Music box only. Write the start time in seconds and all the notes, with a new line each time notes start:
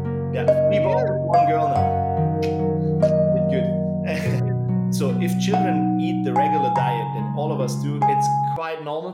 0.48 D#5
1.34 F5
1.76 F#5
3.02 D#5
5.54 F#5
6.36 G#5
6.76 A#5
8.02 G#5